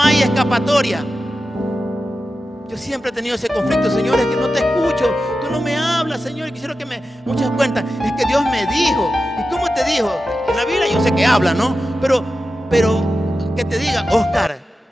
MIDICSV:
0, 0, Header, 1, 2, 480
1, 0, Start_track
1, 0, Tempo, 904977
1, 27, Time_signature, 4, 2, 24, 8
1, 7674, End_track
2, 0, Start_track
2, 0, Title_t, "Grand piano"
2, 0, Program_c, 0, 0
2, 0, Control_c, 0, 64, 127
2, 20, Note_on_c, 0, 45, 63
2, 21, Note_on_c, 0, 55, 64
2, 25, Note_on_c, 0, 59, 64
2, 25, Note_on_c, 0, 60, 59
2, 29, Note_on_c, 0, 62, 72
2, 34, Control_c, 0, 64, 0
2, 121, Control_c, 0, 64, 127
2, 814, Note_off_c, 0, 55, 0
2, 822, Note_on_c, 0, 55, 45
2, 830, Note_on_c, 0, 57, 43
2, 831, Note_off_c, 0, 59, 0
2, 839, Note_on_c, 0, 59, 51
2, 1853, Note_on_c, 0, 74, 81
2, 1919, Note_on_c, 0, 48, 55
2, 1930, Note_off_c, 0, 55, 0
2, 1936, Note_off_c, 0, 74, 0
2, 1938, Note_on_c, 0, 55, 51
2, 1945, Note_off_c, 0, 45, 0
2, 1947, Note_off_c, 0, 60, 0
2, 1949, Note_off_c, 0, 57, 0
2, 1950, Note_off_c, 0, 62, 0
2, 1954, Note_off_c, 0, 59, 0
2, 1954, Control_c, 0, 64, 0
2, 1956, Note_on_c, 0, 58, 54
2, 1969, Note_on_c, 0, 75, 104
2, 1976, Note_on_c, 0, 63, 64
2, 2037, Control_c, 0, 64, 127
2, 2079, Note_on_c, 0, 67, 65
2, 2119, Note_off_c, 0, 75, 0
2, 2191, Note_on_c, 0, 70, 115
2, 2256, Note_off_c, 0, 67, 0
2, 2306, Note_off_c, 0, 70, 0
2, 2318, Note_on_c, 0, 74, 73
2, 2408, Note_off_c, 0, 74, 0
2, 2444, Note_on_c, 0, 75, 100
2, 2565, Note_on_c, 0, 74, 86
2, 2596, Note_off_c, 0, 75, 0
2, 2668, Note_on_c, 0, 72, 88
2, 2739, Note_off_c, 0, 74, 0
2, 2785, Note_off_c, 0, 72, 0
2, 2806, Note_on_c, 0, 69, 61
2, 2894, Note_off_c, 0, 48, 0
2, 2904, Note_off_c, 0, 55, 0
2, 2909, Note_off_c, 0, 63, 0
2, 2913, Note_off_c, 0, 58, 0
2, 2914, Note_on_c, 0, 47, 50
2, 2914, Note_on_c, 0, 57, 43
2, 2917, Control_c, 0, 64, 0
2, 2917, Note_on_c, 0, 63, 48
2, 2920, Note_on_c, 0, 65, 52
2, 3007, Control_c, 0, 64, 127
2, 3279, Note_off_c, 0, 69, 0
2, 3851, Note_on_c, 0, 46, 64
2, 3862, Note_off_c, 0, 57, 0
2, 3870, Note_on_c, 0, 57, 49
2, 3871, Note_off_c, 0, 47, 0
2, 3873, Note_off_c, 0, 63, 0
2, 3875, Note_off_c, 0, 65, 0
2, 3875, Control_c, 0, 64, 0
2, 3890, Note_on_c, 0, 60, 49
2, 3912, Note_on_c, 0, 62, 66
2, 3970, Control_c, 0, 64, 127
2, 4245, Note_on_c, 0, 80, 85
2, 4332, Note_off_c, 0, 80, 0
2, 4367, Note_on_c, 0, 81, 95
2, 4485, Note_on_c, 0, 79, 87
2, 4518, Note_off_c, 0, 81, 0
2, 4604, Note_on_c, 0, 81, 91
2, 4631, Note_off_c, 0, 81, 0
2, 4659, Note_off_c, 0, 79, 0
2, 4660, Note_off_c, 0, 62, 0
2, 4661, Note_on_c, 0, 58, 42
2, 4668, Note_on_c, 0, 62, 41
2, 4680, Note_on_c, 0, 64, 47
2, 4696, Note_on_c, 0, 82, 97
2, 4766, Note_on_c, 0, 81, 72
2, 4790, Note_off_c, 0, 82, 0
2, 4821, Note_off_c, 0, 81, 0
2, 4846, Note_on_c, 0, 79, 89
2, 4971, Note_on_c, 0, 78, 75
2, 4998, Note_off_c, 0, 79, 0
2, 5070, Note_on_c, 0, 77, 87
2, 5142, Note_off_c, 0, 78, 0
2, 5186, Note_off_c, 0, 77, 0
2, 5198, Note_on_c, 0, 76, 78
2, 5288, Note_off_c, 0, 76, 0
2, 5328, Note_on_c, 0, 74, 66
2, 5446, Note_on_c, 0, 72, 82
2, 5478, Note_off_c, 0, 74, 0
2, 5559, Note_on_c, 0, 70, 96
2, 5619, Note_off_c, 0, 72, 0
2, 5670, Note_off_c, 0, 70, 0
2, 5685, Note_on_c, 0, 68, 77
2, 5771, Note_off_c, 0, 68, 0
2, 5779, Note_off_c, 0, 46, 0
2, 5783, Note_on_c, 0, 42, 66
2, 5785, Note_off_c, 0, 58, 0
2, 5788, Note_off_c, 0, 62, 0
2, 5789, Note_off_c, 0, 57, 0
2, 5792, Note_on_c, 0, 52, 65
2, 5794, Note_off_c, 0, 64, 0
2, 5795, Control_c, 0, 64, 0
2, 5799, Note_off_c, 0, 60, 0
2, 5802, Note_on_c, 0, 57, 58
2, 5802, Note_on_c, 0, 69, 73
2, 5808, Note_on_c, 0, 60, 73
2, 5888, Control_c, 0, 64, 127
2, 6733, Note_off_c, 0, 69, 0
2, 6741, Note_on_c, 0, 41, 60
2, 6745, Note_off_c, 0, 42, 0
2, 6748, Note_on_c, 0, 51, 50
2, 6749, Note_off_c, 0, 52, 0
2, 6754, Note_off_c, 0, 57, 0
2, 6755, Control_c, 0, 64, 0
2, 6758, Note_off_c, 0, 60, 0
2, 6758, Note_on_c, 0, 55, 59
2, 6766, Note_on_c, 0, 57, 64
2, 6857, Control_c, 0, 64, 127
2, 7358, Note_on_c, 0, 79, 75
2, 7466, Note_on_c, 0, 77, 97
2, 7534, Note_off_c, 0, 79, 0
2, 7583, Note_off_c, 0, 77, 0
2, 7604, Note_on_c, 0, 74, 88
2, 7674, Note_off_c, 0, 41, 0
2, 7674, Note_off_c, 0, 51, 0
2, 7674, Note_off_c, 0, 55, 0
2, 7674, Note_off_c, 0, 57, 0
2, 7674, Note_off_c, 0, 74, 0
2, 7674, End_track
0, 0, End_of_file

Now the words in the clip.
hay escapatoria. Yo siempre he tenido ese conflicto, Señor, es que no te escucho, tú no me hablas, Señor, y quisiera que me, muchas cuentan, es que Dios me dijo. ¿Y cómo te dijo? En la Biblia yo sé que habla, ¿no? Pero, pero que te diga, Oscar,